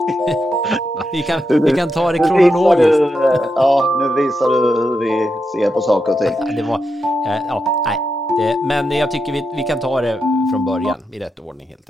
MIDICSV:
0, 0, Header, 1, 2, 480
1, 0, Start_track
1, 0, Key_signature, -1, "major"
1, 0, Tempo, 652884
1, 377, Time_signature, 3, 2, 24, 8
1, 3258, Tempo, 641026
1, 8125, End_track
2, 0, Start_track
2, 0, Title_t, "Celesta"
2, 0, Program_c, 0, 8
2, 0, Note_on_c, 0, 65, 68
2, 0, Note_on_c, 0, 77, 81
2, 0, Note_on_c, 0, 81, 93
2, 24, Control_c, 0, 64, 127
2, 137, Note_on_c, 0, 72, 58
2, 143, Note_on_c, 0, 75, 56
2, 352, Note_off_c, 0, 77, 0
2, 353, Note_off_c, 0, 72, 0
2, 356, Note_off_c, 0, 75, 0
2, 366, Note_off_c, 0, 65, 0
2, 379, Note_off_c, 0, 81, 0
2, 380, Note_on_c, 0, 82, 84
2, 381, Note_on_c, 0, 70, 66
2, 391, Control_c, 0, 64, 0
2, 391, Note_on_c, 0, 77, 62
2, 518, Control_c, 0, 64, 127
2, 619, Note_off_c, 0, 70, 0
2, 628, Note_on_c, 0, 70, 57
2, 868, Note_on_c, 0, 74, 38
2, 1013, Note_off_c, 0, 70, 0
2, 1108, Note_on_c, 0, 70, 47
2, 1255, Note_off_c, 0, 74, 0
2, 1326, Note_off_c, 0, 77, 0
2, 1350, Note_off_c, 0, 82, 0
2, 1360, Note_on_c, 0, 74, 49
2, 1495, Note_off_c, 0, 70, 0
2, 1602, Note_on_c, 0, 70, 49
2, 1603, Note_on_c, 0, 79, 76
2, 1740, Note_off_c, 0, 74, 0
2, 1836, Note_off_c, 0, 70, 0
2, 1836, Note_off_c, 0, 79, 0
2, 1841, Note_on_c, 0, 65, 63
2, 1842, Control_c, 0, 64, 0
2, 1842, Note_on_c, 0, 81, 76
2, 1970, Control_c, 0, 64, 127
2, 2296, Note_off_c, 0, 65, 0
2, 2311, Note_off_c, 0, 81, 0
2, 2314, Note_on_c, 0, 72, 43
2, 2316, Note_on_c, 0, 84, 75
2, 2320, Note_on_c, 0, 77, 46
2, 2757, Note_off_c, 0, 72, 0
2, 2760, Note_off_c, 0, 77, 0
2, 2787, Note_off_c, 0, 84, 0
2, 2792, Note_on_c, 0, 86, 92
2, 2795, Note_on_c, 0, 72, 51
2, 2797, Note_on_c, 0, 77, 57
2, 3234, Note_off_c, 0, 72, 0
2, 3235, Note_off_c, 0, 77, 0
2, 3262, Note_off_c, 0, 86, 0
2, 3264, Note_on_c, 0, 69, 59
2, 3266, Note_on_c, 0, 84, 95
2, 3269, Control_c, 0, 64, 0
2, 3406, Control_c, 0, 64, 127
2, 3727, Note_off_c, 0, 69, 0
2, 3743, Note_off_c, 0, 84, 0
2, 3754, Note_on_c, 0, 72, 43
2, 3754, Note_on_c, 0, 81, 62
2, 3758, Note_on_c, 0, 77, 44
2, 4200, Note_off_c, 0, 72, 0
2, 4202, Note_off_c, 0, 77, 0
2, 4230, Note_off_c, 0, 81, 0
2, 4237, Note_on_c, 0, 72, 54
2, 4241, Note_on_c, 0, 77, 63
2, 4476, Note_on_c, 0, 76, 83
2, 4682, Note_off_c, 0, 72, 0
2, 4684, Note_off_c, 0, 77, 0
2, 4711, Note_off_c, 0, 76, 0
2, 4715, Note_on_c, 0, 77, 73
2, 4717, Control_c, 0, 64, 0
2, 4720, Note_on_c, 0, 62, 61
2, 4863, Control_c, 0, 64, 127
2, 5182, Note_off_c, 0, 62, 0
2, 5194, Note_off_c, 0, 77, 0
2, 5205, Note_on_c, 0, 74, 46
2, 5205, Note_on_c, 0, 81, 96
2, 5210, Note_on_c, 0, 77, 50
2, 5646, Note_off_c, 0, 74, 0
2, 5649, Note_off_c, 0, 77, 0
2, 5674, Note_on_c, 0, 74, 56
2, 5675, Note_on_c, 0, 82, 105
2, 5676, Note_off_c, 0, 81, 0
2, 5679, Note_on_c, 0, 77, 62
2, 6119, Note_off_c, 0, 74, 0
2, 6121, Note_off_c, 0, 77, 0
2, 6149, Note_off_c, 0, 82, 0
2, 6149, Note_on_c, 0, 81, 98
2, 6150, Note_on_c, 0, 65, 73
2, 6158, Control_c, 0, 64, 0
2, 6296, Control_c, 0, 64, 127
2, 6612, Note_off_c, 0, 65, 0
2, 6626, Note_off_c, 0, 81, 0
2, 6639, Note_on_c, 0, 77, 76
2, 6640, Note_on_c, 0, 74, 46
2, 7080, Note_off_c, 0, 74, 0
2, 7103, Note_off_c, 0, 77, 0
2, 7109, Note_on_c, 0, 74, 57
2, 7112, Note_on_c, 0, 77, 60
2, 7552, Note_off_c, 0, 74, 0
2, 7554, Note_off_c, 0, 77, 0
2, 7587, Note_on_c, 0, 81, 83
2, 7590, Note_on_c, 0, 60, 72
2, 7591, Control_c, 0, 64, 0
2, 7699, Control_c, 0, 64, 127
2, 8049, Note_off_c, 0, 60, 0
2, 8060, Note_on_c, 0, 75, 50
2, 8062, Note_off_c, 0, 81, 0
2, 8062, Note_on_c, 0, 84, 88
2, 8067, Note_on_c, 0, 77, 47
2, 8125, Note_off_c, 0, 75, 0
2, 8125, Note_off_c, 0, 77, 0
2, 8125, Note_off_c, 0, 84, 0
2, 8125, End_track
0, 0, End_of_file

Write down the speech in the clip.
Vi, kan, vi kan ta det kronologiskt. Du, eh, ja, nu visar du hur vi ser på saker och ting. Det var, ja, ja, nej. Det, men jag tycker vi, vi kan ta det från början i rätt ordning helt